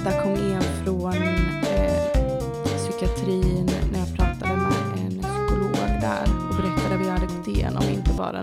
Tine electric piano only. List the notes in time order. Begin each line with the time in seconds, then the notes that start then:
Already playing: D3 G3 C4 E4
1.37 D3 G3 C4 D4
2.14 D3 G3 C4 E4
3.42 D3 G3 C4 E4
4.19 C3 F3 A#3 D#4
5.47 C3 F3 A#3 D#4
6.25 C3 F3 A#3 D#4
7.55 C3 F3 A#3 D#4 D#5
7.80 G5
8.05 D3 G3 C4 E4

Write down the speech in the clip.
där kom en från eh, psykiatrin när jag pratade med en psykolog där. Och Mm. berättade vad jag hade gått igenom. Inte bara